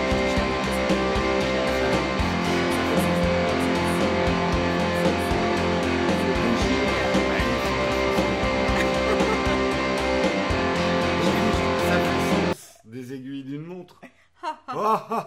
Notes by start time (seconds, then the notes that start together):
Already playing: G3 C4
0.10 C2 C3 G3 C4, kick, ride
0.36 C2 C3 G3 C4, kick, ride
0.62 C2 C3 G3 C4, snare, ride
0.88 C2 C3 G3 C4, snare, ride
1.14 C2 C3 G3 C4, kick, ride
1.40 C2 C3 G3 C4, ride
1.65 C2 C3 G3 C4, ride
1.91 C2 C3 G3 C4, snare, ride
2.17 F1 F2 C3 F3, kick, ride
2.44 F1 F2 C3 F3, crash
2.69 F1 F2 C3 F3, ride
2.95 F1 F2 C3 F3, snare, ride
3.11 snare
3.21 F1 F2 C3 F3, kick, ride
3.47 F1 F2 C3 F3, ride
3.62 snare
3.74 F1 F2 C3 F3, ride
4.00 F1 F2 C3 F3, snare, ride
4.26 F1 F2 C3 F3, kick, ride
4.51 F1 F2 C3 F3, kick, ride
4.78 F1 F2 C3 F3, snare, ride
5.04 F1 F2 C3 F3, snare, ride
5.18 snare
5.30 F1 F2 C3 F3, kick, ride
5.55 F1 F2 C3 F3, ride
5.70 snare
5.82 F1 F2 C3 F3, ride
6.08 F1 F2 C3 F3, snare, ride
6.34 A#1 F2 C3 F3, kick, ride
6.59 C2 C3 G3 C4, kick, crash
6.86 C2 C3 G3 C4, snare, ride
7.13 C2 C3 G3 C4, snare, ride
7.38 C2 C3 G3 C4, kick, ride
7.64 C2 C3 G3 C4, ride
7.79 snare
7.90 C2 C3 G3 C4, ride
8.16 C2 C3 G3 C4, snare, ride
8.42 C2 C3 G3 C4, kick, ride
8.67 C2 C3 G3 C4, kick, ride
8.93 C2 C3 G3 C4, ride
9.19 C2 C3 G3 C4, snare, ride
9.34 snare
9.45 C2 C3 G3 C4, kick, ride
9.71 C2 C3 G3 C4, ride
9.97 C2 C3 G3 C4, ride
10.22 G2 C3 G3 C4, snare, ride
10.48 F1 F2 C3 F3, kick, ride
10.74 F1 F2 C3 F3, crash
11.00 F1 F2 C3 F3, snare, ride
11.26 F1 F2 C3 F3, snare, ride
11.40 snare
11.52 F1 F2 C3 F3, kick, ride
11.78 F1 F2 C3 F3, ride
11.92 snare
12.04 F1 F2 C3 F3, ride
12.31 F1 F2 C3 F3, snare, ride